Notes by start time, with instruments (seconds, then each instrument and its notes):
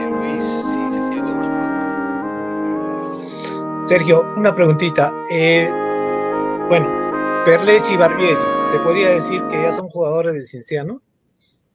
Already playing: french horn A#3, trumpet C5
0.10 tuba G#2, trombone D#3, flugelhorn G#4, trumpet C5
0.37 tuba G#2, trombone D#3, flugelhorn G#4, trumpet C5
0.62 tuba G#2, trombone D#3, french horn C4, flugelhorn G#4, trumpet C5
0.89 tuba G#2, trombone D#3, flugelhorn G#4, trumpet C5
1.16 tuba D#2, trombone D#3, french horn C#4, flugelhorn G4, trumpet A#4
1.69 tuba G2
1.95 french horn C#4
2.22 tuba G#2, trombone D#3, french horn D#4, flugelhorn G#4, trumpet C5
2.76 tuba F2, trumpet C#5
3.31 tuba D#2, trombone D#3, french horn G3, flugelhorn A#4, trumpet D#5
4.96 flugelhorn A#4
5.38 flugelhorn G4
5.50 tuba G#1, trombone C4, french horn F4, flugelhorn G#4, trumpet D#5
5.78 french horn D#4
6.05 french horn F4
6.32 french horn D#4, flugelhorn A#4
6.58 trombone C4, french horn F4, flugelhorn G#4, trumpet D#5
6.99 flugelhorn G#4
7.12 trombone C4, french horn D#4, flugelhorn C5, trumpet D#5
7.53 flugelhorn G#4
7.65 tuba G#1, trombone A#3, french horn C#4, flugelhorn A#4, trumpet D#5
8.06 flugelhorn C5
8.19 trombone A#3, flugelhorn C#5, trumpet D#5
8.72 french horn F4
8.99 french horn D#4
9.26 french horn C#4
9.52 french horn D#4, flugelhorn G#4